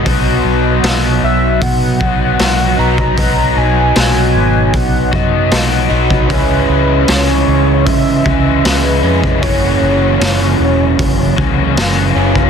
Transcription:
<<
  \new Staff \with { instrumentName = "Soft synth lead" } { \time 4/4 \key b \major \tempo 4 = 77 r4. e''8 fis''4. ais''8~ | ais''8 gis''8 gis''4 fis''8 dis''4 r8 | b'4 cis''4 e''4 b'4 | cis''2. r4 | }
  \new Staff \with { instrumentName = "Overdriven electric guitar" } { \time 4/4 \key b \major <b, fis b dis' fis'>2~ <b, fis b dis' fis'>8 <b, fis b dis' fis'>8 <b, fis b dis' fis'>4 | <b, fis b dis' fis'>2~ <b, fis b dis' fis'>8 <b, fis b dis' fis'>8 <b, fis b dis' fis'>4 | <cis e gis cis' e'>2~ <cis e gis cis' e'>8 <cis e gis cis' e'>8 <cis e gis cis' e'>4 | <fis, cis e ais cis' fis'>2~ <fis, cis e ais cis' fis'>8 <fis, cis e ais cis' fis'>8 <fis, cis e ais cis' fis'>4 | }
  \new Staff \with { instrumentName = "Overdriven electric guitar" } { \clef bass \time 4/4 \key b \major <b, fis b dis'>2.~ <b, fis b dis'>8 <b, fis b dis'>8 | <b, fis b dis'>2.~ <b, fis b dis'>8 <b, fis b dis'>8 | <cis e gis cis'>2.~ <cis e gis cis'>8 <cis e gis cis'>8 | <fis, cis e ais cis'>2.~ <fis, cis e ais cis'>8 <fis, cis e ais cis'>8 | }
  \new Staff \with { instrumentName = "Fingered electric bass" } { \clef bass \time 4/4 \key b \major b,,8 b,,8 b,,8 b,,8 b,8 b,,8 b,,8 b,,8 | b,,8 b,,8 b,,8 gis,,8 b,,8 fis,8 b,,8 b,,8 | cis,8 cis,8 cis,8 cis,8 cis8 cis,8 cis,8 eis,8 | fis,,8 fis,,8 fis,,8 e,,8 fis,,8 cis,8 fis,,8 fis,,8 | }
  \new DrumStaff \with { instrumentName = "Drums" } \drummode { \time 4/4 <hho bd>4 <hho sn>4 <hho bd>8 bd8 <hho sn>8. bd16 | <hho bd>4 <hho sn>4 <hho bd>8 bd8 <hho sn>8. bd16 | <hho bd>4 <hho sn>4 <hho bd>8 bd8 <hho sn>8. bd16 | <hho bd>4 <hho sn>4 <hho bd>8 bd8 <hho sn>8. bd16 | }
>>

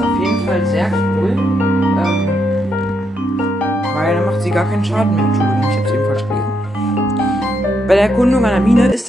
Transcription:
<<
  \new Staff \with { instrumentName = "Violin" } { \time 4/4 \key aes \lydian \tempo 4 = 134 r8 d'''8 r2. | r8 d'''8 r2. | r8 c'''8 r2. | r8 c'''8 r2. |
r8 c'''8 r2. | }
  \new Staff \with { instrumentName = "Grand piano" } { \time 4/4 \key aes \lydian bes''8 r8 c''8 r8 bes'8 r4 bes'8 | bes''8 r8 c''8 r8 bes'8 r4 bes'8 | g''8 r8 c''8 r8 aes'8 r4 aes'8 | g''8 r8 c''8 r8 aes'8 r4 aes'8 |
g''8 r8 d''8 r8 c''8 r4 c''8 | }
  \new Staff \with { instrumentName = "Vibraphone" } { \time 4/4 \key aes \lydian d'8 d''8 c''8 r4. d'8 c'8 | d'8 d''8 c''8 r4. d'8 c'8 | d'8 c''8 aes'8 r4. d'8 c'8 | d'8 c''8 aes'8 r4. d'8 c'8 |
d'8 c''8 g'8 r4 c''8 d'8 c'8 | }
  \new Staff \with { instrumentName = "Marimba" } { \clef bass \time 4/4 \key aes \lydian r2. c'8 r8 | r2. c'8 r8 | r2. aes8 r8 | r2. aes8 r8 |
r2. g8 r8 | }
  \new Staff \with { instrumentName = "Cello" } { \clef bass \time 4/4 \key aes \lydian g,1~ | g,1 | aes,1~ | aes,1 |
c,1 | }
>>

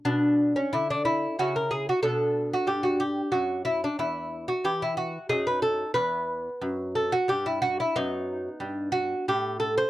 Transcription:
<<
  \new Staff \with { instrumentName = "Lute" } { \time 3/4 \key b \minor \tempo 4 = 91 << { d'8. cis'16 e'16 d'16 e'8 fis'16 ais'16 gis'16 fis'16 | a'8. fis'16 g'16 fis'16 g'8 fis'8 e'16 d'16 | e'8. fis'16 g'16 e'16 fis'8 gis'16 b'16 a'8 | b'4. a'16 fis'16 g'16 e'16 fis'16 e'16 |
\key b \phrygian dis'4. fis'8 g'8 a'16 c''16 | } \\ { r2 e'4 | d'2. | r2 dis'4 | b2. |
b2. | } >> }
  \new Staff \with { instrumentName = "Lute" } { \clef bass \time 3/4 \key b \minor b,4 d4 cis4 | b,4 g,4 fis,4 | e,4 e4 fis,4 | e,4 fis,4 g,4 |
\key b \phrygian fis,4 g,4 a,4 | }
>>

